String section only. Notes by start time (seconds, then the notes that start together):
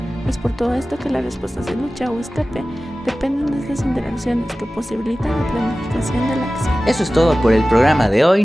Already playing: A#3 D4 F4
0.66 G3 D#4 F4
1.57 A3 C4 F4
2.49 G#3 D4 E4
3.40 A3 C#4 E4
5.26 F#3 D4 E4
5.96 F#3 D4 E4
6.64 F#3 D4 E4
7.09 B3 D4 F#4
7.77 B3 D4 F#4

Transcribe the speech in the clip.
Es por todo esto que las respuestas de lucha o escape dependen de estas interacciones que posibilitan la planificación de la acción. Eso es todo por el programa de hoy.